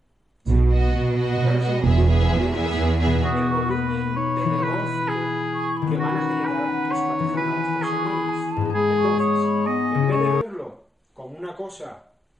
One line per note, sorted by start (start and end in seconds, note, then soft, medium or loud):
0.48 0.87 B1 soft
0.48 0.88 B2 soft
0.71 1.15 B3 soft
0.71 1.15 F#4 soft
0.71 1.16 D#5 soft
0.93 1.34 B2 soft
1.16 1.61 B3 soft
1.16 1.60 F#4 soft
1.16 1.61 D#5 soft
1.40 1.80 B2 soft
1.62 1.84 B3 soft
1.62 1.84 F#4 soft
1.62 1.85 D#5 soft
1.83 2.24 E1 soft
1.83 2.26 E2 soft
1.83 2.07 B3 soft
1.83 2.06 G#4 soft
1.83 2.07 E5 soft
2.07 2.53 B3 soft
2.07 2.51 G#4 soft
2.07 2.52 E5 soft
2.31 2.72 E2 soft
2.53 3.00 B3 soft
2.53 2.99 G#4 soft
2.53 2.99 E5 soft
2.77 3.19 E2 medium
3.00 3.24 B3 soft
3.00 3.23 G#4 soft
3.00 3.24 E5 soft
3.06 4.55 B2 soft
3.10 4.48 B3 soft
3.15 4.60 D#4 soft
3.19 4.57 B4 soft
3.24 4.18 B3 soft
3.24 3.67 F#4 medium
3.24 3.46 D#6 soft
3.47 3.71 C#6 soft
3.70 4.15 B4 medium
3.70 4.61 B5 soft
4.16 4.64 D#4 soft
4.16 4.64 C#5 medium
4.45 5.93 E3 soft
4.49 5.85 B3 soft
4.54 5.98 E4 soft
4.58 5.99 E4 soft
4.58 5.94 B4 soft
4.58 5.52 B5 soft
4.63 5.10 B4 medium
5.08 5.77 G#4 medium
5.53 5.76 C#6 soft
5.76 6.00 B5 soft
5.82 7.30 D#3 soft
5.86 7.23 B3 soft
5.91 7.35 C#4 soft
5.95 7.39 D#4 soft
5.95 7.32 B4 soft
5.99 6.47 F#4 medium
5.99 6.46 B5 soft
6.45 6.93 B4 medium
6.45 6.69 G#5 soft
6.68 7.11 F#5 soft
6.91 7.36 C#5 medium
7.20 8.68 E3 soft
7.24 8.60 B3 soft
7.29 8.72 E4 soft
7.33 10.12 B4 soft
7.33 7.84 B4 medium
7.33 7.82 G#5 soft
7.38 8.74 E4 soft
7.82 8.51 G#4 medium
7.82 8.06 C#6 medium
8.06 8.29 B5 medium
8.28 8.51 G#5 medium
8.51 8.74 A5 medium
8.56 10.05 G#2 soft
8.61 10.07 B3 soft
8.65 10.09 D#4 soft
8.70 10.07 G#4 soft
8.70 8.97 B5 soft
8.74 9.69 G#3 soft
8.74 9.17 G#4 medium
8.97 9.20 C#6 medium
9.19 9.68 C#5 medium
9.19 9.43 D#6 medium
9.44 9.67 B5 medium
9.66 9.99 B3 soft
9.66 10.11 D#5 medium
9.66 10.11 G#5 medium
9.95 10.41 C#3 soft
9.99 10.41 C#4 soft
10.03 10.41 E4 soft
10.08 10.41 G#4 soft
10.08 10.41 C#5 medium
10.12 10.41 C#4 soft
10.12 10.35 G#5 soft
10.36 10.41 D#6 soft